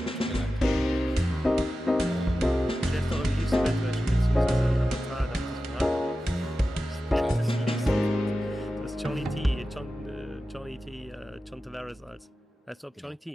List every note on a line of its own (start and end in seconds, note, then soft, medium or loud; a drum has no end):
0.00 0.33 D#2 medium
0.06 snare medium
0.20 snare medium
0.34 0.74 G#1 medium
0.34 snare medium
0.34 hi-hat pedal medium
0.61 1.14 C4 medium
0.61 1.14 D#4 medium
0.61 1.15 G4 medium
0.61 1.15 A#4 medium
0.61 1.15 C5 medium
0.61 kick medium
0.61 crash medium
0.75 1.16 C2 medium
0.75 kick soft
1.16 1.31 F2 medium
1.16 kick soft
1.16 hi-hat pedal medium
1.16 ride medium
1.31 1.44 D#2 medium
1.45 1.57 C2 medium
1.45 1.57 C4 medium
1.45 1.57 D#4 medium
1.45 1.57 G4 medium
1.45 1.58 A#4 medium
1.45 1.57 D#5 medium
1.58 1.99 D#2 medium
1.58 kick soft
1.58 ride medium
1.87 1.99 C4 medium
1.87 1.99 D#4 medium
1.87 1.99 G4 medium
1.87 1.99 A#4 medium
1.87 1.99 D#5 medium
1.99 2.40 F2 loud
1.99 kick soft
1.99 snare soft
1.99 hi-hat pedal medium
1.99 ride medium
2.27 kick medium
2.41 2.67 C2 medium
2.41 2.67 C4 medium
2.41 2.67 F4 medium
2.41 2.67 G4 medium
2.41 2.67 A4 medium
2.41 2.67 D#5 medium
2.41 kick soft
2.41 ride medium
2.68 snare medium
2.83 3.23 F1 loud
2.83 kick soft
2.83 hi-hat pedal medium
2.83 ride medium
3.10 snare medium
3.24 3.65 G1 medium
3.24 kick soft
3.24 ride medium
3.39 snare soft
3.52 3.65 C4 medium
3.52 3.65 F4 medium
3.52 3.65 G4 medium
3.52 3.65 A4 medium
3.52 3.65 D#5 medium
3.52 snare soft
3.66 4.06 A1 loud
3.66 kick soft
3.66 hi-hat pedal medium
3.66 ride medium
3.93 ride medium
4.07 4.48 A#1 medium
4.07 kick soft
4.07 ride medium
4.35 4.89 C#4 medium
4.35 4.89 F4 medium
4.35 4.89 G#4 medium
4.35 4.89 C5 medium
4.35 4.89 D#5 medium
4.48 4.90 B1 medium
4.48 kick soft
4.48 hi-hat pedal medium
4.48 ride medium
4.91 5.34 C2 medium
4.91 kick soft
4.91 snare soft
4.91 ride medium
5.20 kick medium
5.35 5.79 C#2 loud
5.35 kick soft
5.35 hi-hat pedal medium
5.35 ride medium
5.64 ride medium
5.79 6.26 D#2 medium
5.79 6.08 C#4 medium
5.79 6.09 F4 medium
5.79 6.09 G#4 medium
5.79 6.09 A#4 medium
5.79 6.09 D#5 medium
5.79 kick soft
5.79 ride medium
6.26 6.43 F2 loud
6.26 kick soft
6.26 hi-hat pedal medium
6.26 ride medium
6.43 6.59 D#2 medium
6.59 6.76 C#2 medium
6.59 kick medium
6.59 ride medium
6.76 7.28 D#2 medium
6.76 kick soft
6.76 ride medium
7.11 7.28 C#4 medium
7.11 7.28 F4 medium
7.11 7.28 G#4 medium
7.11 7.28 A#4 medium
7.11 7.28 D#5 medium
7.11 kick medium
7.29 7.85 A#2 medium
7.29 hi-hat pedal medium
7.48 snare medium
7.67 snare medium
7.86 12.16 G#1 loud
7.86 12.20 G#2 medium
7.86 12.20 G#3 medium
7.86 12.21 G4 medium
7.86 12.22 A#4 medium
7.86 12.23 C5 medium
7.86 kick medium
7.86 crash medium
9.05 mid tom medium
9.25 floor tom medium
9.45 kick medium